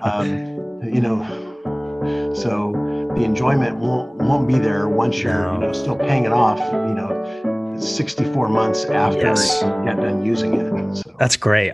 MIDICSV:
0, 0, Header, 1, 2, 480
1, 0, Start_track
1, 0, Key_signature, 2, "major"
1, 0, Tempo, 362538
1, 257, Time_signature, 4, 2, 24, 8
1, 14597, End_track
2, 0, Start_track
2, 0, Title_t, "Upright piano"
2, 0, Program_c, 0, 0
2, 247, Note_on_c, 0, 50, 56
2, 481, Control_c, 0, 64, 127
2, 660, Note_off_c, 0, 50, 0
2, 756, Control_c, 0, 64, 0
2, 761, Note_on_c, 0, 62, 35
2, 763, Note_on_c, 0, 54, 30
2, 770, Note_on_c, 0, 69, 39
2, 1019, Note_off_c, 0, 62, 0
2, 1020, Note_off_c, 0, 54, 0
2, 1025, Note_off_c, 0, 69, 0
2, 1221, Note_on_c, 0, 45, 57
2, 1629, Note_off_c, 0, 45, 0
2, 1705, Note_on_c, 0, 54, 31
2, 1719, Note_on_c, 0, 62, 31
2, 1723, Note_on_c, 0, 69, 36
2, 1967, Note_off_c, 0, 54, 0
2, 1978, Note_off_c, 0, 62, 0
2, 1981, Note_off_c, 0, 69, 0
2, 2184, Note_on_c, 0, 50, 56
2, 2191, Note_on_c, 0, 38, 57
2, 2409, Control_c, 0, 64, 127
2, 2566, Note_off_c, 0, 50, 0
2, 2571, Note_off_c, 0, 38, 0
2, 2659, Note_on_c, 0, 50, 59
2, 2663, Note_on_c, 0, 38, 55
2, 2680, Control_c, 0, 64, 0
2, 3043, Note_off_c, 0, 50, 0
2, 3046, Note_off_c, 0, 38, 0
2, 3134, Note_on_c, 0, 71, 42
2, 3138, Note_on_c, 0, 55, 41
2, 3141, Note_on_c, 0, 62, 38
2, 3400, Note_off_c, 0, 71, 0
2, 3403, Note_off_c, 0, 55, 0
2, 3405, Note_off_c, 0, 62, 0
2, 3623, Note_on_c, 0, 50, 59
2, 3629, Note_on_c, 0, 38, 55
2, 4006, Note_off_c, 0, 50, 0
2, 4010, Note_off_c, 0, 38, 0
2, 4097, Note_on_c, 0, 38, 58
2, 4099, Note_on_c, 0, 50, 60
2, 4349, Control_c, 0, 64, 127
2, 4483, Note_off_c, 0, 38, 0
2, 4484, Note_off_c, 0, 50, 0
2, 4588, Note_on_c, 0, 33, 63
2, 4591, Note_on_c, 0, 45, 64
2, 4594, Control_c, 0, 64, 0
2, 4969, Note_off_c, 0, 33, 0
2, 4971, Note_off_c, 0, 45, 0
2, 5073, Note_on_c, 0, 62, 48
2, 5074, Note_on_c, 0, 54, 45
2, 5084, Note_on_c, 0, 69, 46
2, 5334, Note_off_c, 0, 62, 0
2, 5335, Note_off_c, 0, 54, 0
2, 5342, Note_off_c, 0, 69, 0
2, 5554, Note_on_c, 0, 50, 66
2, 5559, Note_on_c, 0, 38, 63
2, 5933, Note_off_c, 0, 50, 0
2, 5936, Note_off_c, 0, 38, 0
2, 6002, Note_on_c, 0, 50, 82
2, 6264, Control_c, 0, 64, 127
2, 6419, Note_off_c, 0, 50, 0
2, 6503, Note_on_c, 0, 55, 48
2, 6503, Note_on_c, 0, 61, 42
2, 6516, Note_on_c, 0, 69, 52
2, 6518, Control_c, 0, 64, 0
2, 6767, Note_off_c, 0, 55, 0
2, 6767, Note_off_c, 0, 61, 0
2, 6776, Note_off_c, 0, 69, 0
2, 6959, Note_on_c, 0, 50, 68
2, 7377, Note_off_c, 0, 50, 0
2, 7425, Note_on_c, 0, 73, 63
2, 7427, Note_on_c, 0, 37, 62
2, 7428, Note_on_c, 0, 49, 57
2, 7438, Note_on_c, 0, 64, 44
2, 7825, Note_off_c, 0, 37, 0
2, 7826, Note_off_c, 0, 49, 0
2, 7896, Note_off_c, 0, 64, 0
2, 7923, Note_off_c, 0, 73, 0
2, 7935, Note_on_c, 0, 74, 69
2, 7941, Note_on_c, 0, 50, 69
2, 7972, Note_on_c, 0, 66, 54
2, 8180, Control_c, 0, 64, 127
2, 8349, Note_off_c, 0, 50, 0
2, 8404, Note_off_c, 0, 66, 0
2, 8418, Note_off_c, 0, 74, 0
2, 8429, Note_on_c, 0, 54, 37
2, 8435, Note_on_c, 0, 81, 78
2, 8440, Control_c, 0, 64, 0
2, 8449, Note_on_c, 0, 57, 42
2, 8449, Note_on_c, 0, 66, 42
2, 8454, Note_on_c, 0, 74, 54
2, 8691, Note_off_c, 0, 54, 0
2, 8705, Note_off_c, 0, 57, 0
2, 8706, Note_off_c, 0, 66, 0
2, 8727, Note_off_c, 0, 74, 0
2, 8738, Note_off_c, 0, 81, 0
2, 8740, Note_on_c, 0, 78, 72
2, 8759, Note_on_c, 0, 69, 59
2, 8898, Note_on_c, 0, 45, 55
2, 8904, Note_off_c, 0, 69, 0
2, 8906, Note_off_c, 0, 78, 0
2, 8913, Note_on_c, 0, 76, 76
2, 8920, Note_on_c, 0, 67, 53
2, 9307, Note_off_c, 0, 45, 0
2, 9358, Note_off_c, 0, 67, 0
2, 9387, Note_off_c, 0, 76, 0
2, 9389, Note_on_c, 0, 57, 39
2, 9398, Note_on_c, 0, 74, 66
2, 9400, Note_on_c, 0, 54, 36
2, 9405, Note_on_c, 0, 66, 53
2, 9651, Note_off_c, 0, 57, 0
2, 9659, Note_off_c, 0, 54, 0
2, 9840, Note_off_c, 0, 66, 0
2, 9850, Note_on_c, 0, 45, 65
2, 9858, Note_on_c, 0, 73, 61
2, 9869, Note_off_c, 0, 74, 0
2, 9881, Note_on_c, 0, 64, 48
2, 10101, Control_c, 0, 64, 127
2, 10262, Note_off_c, 0, 45, 0
2, 10332, Note_off_c, 0, 64, 0
2, 10341, Note_on_c, 0, 55, 39
2, 10352, Note_on_c, 0, 64, 41
2, 10356, Note_on_c, 0, 57, 39
2, 10358, Control_c, 0, 64, 0
2, 10604, Note_off_c, 0, 55, 0
2, 10613, Note_off_c, 0, 64, 0
2, 10615, Note_off_c, 0, 57, 0
2, 10826, Note_on_c, 0, 50, 77
2, 11068, Control_c, 0, 64, 127
2, 11129, Note_off_c, 0, 73, 0
2, 11231, Note_off_c, 0, 50, 0
2, 11304, Note_on_c, 0, 54, 41
2, 11313, Control_c, 0, 64, 0
2, 11316, Note_on_c, 0, 62, 52
2, 11320, Note_on_c, 0, 57, 43
2, 11320, Note_on_c, 0, 73, 86
2, 11328, Note_on_c, 0, 66, 61
2, 11566, Note_off_c, 0, 54, 0
2, 11575, Note_off_c, 0, 62, 0
2, 11579, Note_off_c, 0, 57, 0
2, 11760, Note_on_c, 0, 50, 75
2, 11761, Note_off_c, 0, 66, 0
2, 11785, Note_on_c, 0, 74, 75
2, 11787, Note_on_c, 0, 66, 53
2, 11790, Note_off_c, 0, 73, 0
2, 12023, Control_c, 0, 64, 127
2, 12176, Note_off_c, 0, 50, 0
2, 12230, Note_off_c, 0, 66, 0
2, 12260, Note_on_c, 0, 81, 84
2, 12263, Note_off_c, 0, 74, 0
2, 12265, Note_on_c, 0, 62, 49
2, 12266, Note_on_c, 0, 54, 44
2, 12273, Note_on_c, 0, 60, 45
2, 12276, Control_c, 0, 64, 0
2, 12296, Note_on_c, 0, 72, 66
2, 12527, Note_off_c, 0, 62, 0
2, 12528, Note_off_c, 0, 54, 0
2, 12533, Note_off_c, 0, 60, 0
2, 12567, Note_off_c, 0, 72, 0
2, 12570, Note_off_c, 0, 81, 0
2, 12571, Note_on_c, 0, 78, 82
2, 12572, Note_on_c, 0, 69, 66
2, 12724, Note_on_c, 0, 76, 75
2, 12729, Note_off_c, 0, 69, 0
2, 12729, Note_on_c, 0, 43, 71
2, 12740, Note_off_c, 0, 78, 0
2, 12745, Note_on_c, 0, 67, 64
2, 12987, Control_c, 0, 64, 127
2, 13142, Note_off_c, 0, 43, 0
2, 13189, Note_off_c, 0, 67, 0
2, 13199, Note_on_c, 0, 59, 37
2, 13201, Note_on_c, 0, 62, 45
2, 13208, Note_on_c, 0, 54, 42
2, 13210, Note_on_c, 0, 74, 68
2, 13211, Note_on_c, 0, 66, 49
2, 13212, Note_off_c, 0, 76, 0
2, 13233, Control_c, 0, 64, 0
2, 13469, Note_off_c, 0, 59, 0
2, 13470, Note_off_c, 0, 62, 0
2, 13475, Note_off_c, 0, 54, 0
2, 13662, Note_off_c, 0, 66, 0
2, 13693, Note_on_c, 0, 45, 62
2, 13695, Note_off_c, 0, 74, 0
2, 13708, Note_on_c, 0, 69, 67
2, 13718, Note_on_c, 0, 62, 50
2, 13923, Control_c, 0, 64, 127
2, 14104, Note_off_c, 0, 45, 0
2, 14183, Note_on_c, 0, 31, 54
2, 14191, Note_on_c, 0, 43, 55
2, 14196, Control_c, 0, 64, 0
2, 14542, Note_off_c, 0, 31, 0
2, 14547, Note_off_c, 0, 43, 0
2, 14597, Note_off_c, 0, 62, 0
2, 14597, Note_off_c, 0, 69, 0
2, 14597, End_track
0, 0, End_of_file